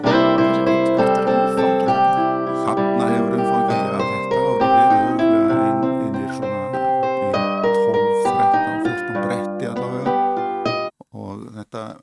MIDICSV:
0, 0, Header, 1, 2, 480
1, 0, Start_track
1, 0, Tempo, 606061
1, 37, Time_signature, 12, 3, 24, 8
1, 8637, End_track
2, 0, Start_track
2, 0, Title_t, "Steel-string acoustic guitar"
2, 0, Program_c, 0, 25
2, 28, Note_on_c, 0, 48, 75
2, 31, Note_on_c, 0, 55, 51
2, 40, Note_on_c, 0, 58, 50
2, 46, Note_on_c, 0, 64, 97
2, 52, Note_on_c, 0, 72, 119
2, 283, Note_off_c, 0, 64, 0
2, 284, Note_off_c, 0, 72, 0
2, 300, Note_on_c, 0, 64, 71
2, 301, Note_on_c, 0, 72, 85
2, 516, Note_off_c, 0, 64, 0
2, 516, Note_off_c, 0, 72, 0
2, 525, Note_on_c, 0, 64, 80
2, 527, Note_on_c, 0, 72, 91
2, 763, Note_off_c, 0, 64, 0
2, 763, Note_off_c, 0, 72, 0
2, 764, Note_off_c, 0, 55, 0
2, 767, Note_on_c, 0, 55, 60
2, 775, Note_off_c, 0, 58, 0
2, 779, Note_on_c, 0, 60, 80
2, 785, Note_on_c, 0, 69, 96
2, 996, Note_off_c, 0, 60, 0
2, 998, Note_off_c, 0, 69, 0
2, 1005, Note_on_c, 0, 60, 75
2, 1009, Note_on_c, 0, 69, 82
2, 1235, Note_off_c, 0, 60, 0
2, 1245, Note_off_c, 0, 69, 0
2, 1245, Note_on_c, 0, 60, 82
2, 1254, Note_on_c, 0, 69, 90
2, 1470, Note_off_c, 0, 48, 0
2, 1473, Note_on_c, 0, 48, 72
2, 1483, Note_off_c, 0, 60, 0
2, 1486, Note_off_c, 0, 69, 0
2, 1489, Note_on_c, 0, 67, 106
2, 1718, Note_on_c, 0, 64, 49
2, 1943, Note_off_c, 0, 64, 0
2, 1952, Note_on_c, 0, 64, 53
2, 2184, Note_off_c, 0, 64, 0
2, 2189, Note_off_c, 0, 55, 0
2, 2192, Note_on_c, 0, 55, 67
2, 2194, Note_on_c, 0, 64, 47
2, 2441, Note_on_c, 0, 58, 57
2, 2447, Note_off_c, 0, 67, 0
2, 2678, Note_on_c, 0, 67, 53
2, 2891, Note_off_c, 0, 64, 0
2, 2907, Note_off_c, 0, 48, 0
2, 2917, Note_on_c, 0, 48, 76
2, 2928, Note_off_c, 0, 67, 0
2, 2931, Note_on_c, 0, 75, 107
2, 3160, Note_off_c, 0, 75, 0
2, 3163, Note_on_c, 0, 72, 96
2, 3404, Note_off_c, 0, 72, 0
2, 3413, Note_on_c, 0, 70, 97
2, 3638, Note_off_c, 0, 55, 0
2, 3641, Note_on_c, 0, 60, 65
2, 3649, Note_off_c, 0, 70, 0
2, 3652, Note_on_c, 0, 67, 96
2, 3878, Note_off_c, 0, 58, 0
2, 3881, Note_on_c, 0, 63, 86
2, 3888, Note_off_c, 0, 67, 0
2, 4105, Note_off_c, 0, 63, 0
2, 4108, Note_on_c, 0, 64, 95
2, 4342, Note_off_c, 0, 48, 0
2, 4352, Note_on_c, 0, 48, 78
2, 4603, Note_off_c, 0, 60, 0
2, 4614, Note_on_c, 0, 60, 50
2, 4849, Note_off_c, 0, 60, 0
2, 4861, Note_on_c, 0, 60, 49
2, 5076, Note_off_c, 0, 64, 0
2, 5077, Note_off_c, 0, 60, 0
2, 5085, Note_on_c, 0, 60, 65
2, 5091, Note_on_c, 0, 72, 44
2, 5333, Note_on_c, 0, 67, 52
2, 5557, Note_off_c, 0, 72, 0
2, 5566, Note_on_c, 0, 72, 50
2, 5776, Note_off_c, 0, 60, 0
2, 5776, Note_off_c, 0, 72, 0
2, 5797, Note_off_c, 0, 48, 0
2, 5807, Note_on_c, 0, 43, 74
2, 5811, Note_on_c, 0, 75, 108
2, 6043, Note_off_c, 0, 67, 0
2, 6046, Note_on_c, 0, 70, 84
2, 6047, Note_off_c, 0, 75, 0
2, 6277, Note_off_c, 0, 70, 0
2, 6286, Note_on_c, 0, 70, 87
2, 6524, Note_off_c, 0, 70, 0
2, 6532, Note_on_c, 0, 59, 64
2, 6534, Note_on_c, 0, 67, 103
2, 6759, Note_on_c, 0, 63, 90
2, 6767, Note_off_c, 0, 67, 0
2, 7000, Note_off_c, 0, 63, 0
2, 7008, Note_on_c, 0, 65, 97
2, 7241, Note_off_c, 0, 43, 0
2, 7244, Note_on_c, 0, 43, 72
2, 7718, Note_off_c, 0, 59, 0
2, 7727, Note_on_c, 0, 59, 52
2, 7955, Note_off_c, 0, 59, 0
2, 7963, Note_off_c, 0, 65, 0
2, 7965, Note_on_c, 0, 59, 65
2, 7969, Note_on_c, 0, 67, 50
2, 8209, Note_on_c, 0, 65, 56
2, 8438, Note_on_c, 0, 75, 122
2, 8637, Note_off_c, 0, 43, 0
2, 8637, Note_off_c, 0, 59, 0
2, 8637, Note_off_c, 0, 65, 0
2, 8637, Note_off_c, 0, 67, 0
2, 8637, Note_off_c, 0, 75, 0
2, 8637, End_track
0, 0, End_of_file